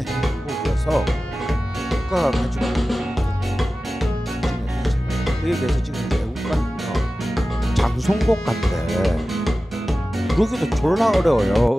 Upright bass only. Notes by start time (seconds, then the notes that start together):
0.07 B1
0.24 D#2
0.66 B1
1.08 F1
1.49 F#1
1.75 A#1
1.92 C#2
2.34 A#1
2.75 F1
3.17 F#1
3.60 C#2
4.01 A#1
4.44 A#1
4.85 B1
5.27 F#1
5.69 A#1
6.11 C#2
6.53 D#2
6.95 A#1
7.38 A#1
7.79 C#2
8.22 E2
8.63 B1
9.05 D#2
9.47 E2
9.89 F#2
10.30 C#2
10.72 F2
11.14 A#1
11.56 B1